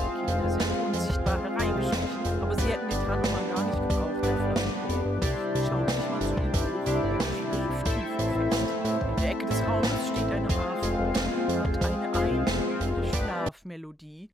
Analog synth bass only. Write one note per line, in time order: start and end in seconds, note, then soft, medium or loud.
0.28 0.41 F1 medium
0.44 0.57 F1 medium
0.61 0.74 F1 loud
0.94 1.07 F2 medium
1.10 1.23 F1 medium
1.26 1.40 F2 loud
1.59 1.73 F1 loud
1.76 1.89 C2 medium
1.92 2.06 F1 loud
2.25 2.38 F1 medium
2.42 2.55 F1 medium
2.58 2.71 G1 loud
2.91 3.04 G1 medium
3.08 3.21 G1 medium
3.24 3.37 G1 loud
3.57 3.70 G2 medium
3.73 3.87 G1 medium
3.90 4.03 G2 medium
4.23 4.36 G1 medium
4.39 4.53 G1 medium
4.56 4.69 G1 loud
4.89 5.02 F1 medium
5.05 5.19 G1 medium
5.22 5.35 C2 loud
5.55 5.68 C2 medium
5.71 5.85 C2 medium
5.88 6.01 C2 loud
6.21 6.34 G1 medium
6.37 6.51 C2 medium
6.54 6.67 G1 loud
6.87 7.00 C2 medium
7.03 7.16 G1 medium
7.20 7.33 C2 loud
7.53 7.66 C2 medium
7.69 7.82 C2 medium
7.86 7.99 A1 loud
8.19 8.32 A1 medium
8.35 8.48 A1 medium
8.52 8.65 A1 loud
8.85 8.98 A2 medium
9.01 9.14 A1 medium
9.18 9.31 A2 loud
9.50 9.64 A1 medium
9.67 9.80 G1 medium
9.83 9.97 A1 loud
10.16 10.30 A1 medium
10.33 10.46 A1 medium
10.49 10.63 F1 loud
10.82 10.96 F1 medium
10.99 11.12 F1 medium
11.15 11.29 F1 loud
11.48 11.62 F2 medium
11.65 11.78 F1 medium
11.81 11.95 F2 loud
12.14 12.27 F1 medium
12.31 12.44 C2 medium
12.47 12.60 F1 loud
12.80 12.93 F1 medium
12.97 13.10 F1 medium
13.13 13.26 G1 loud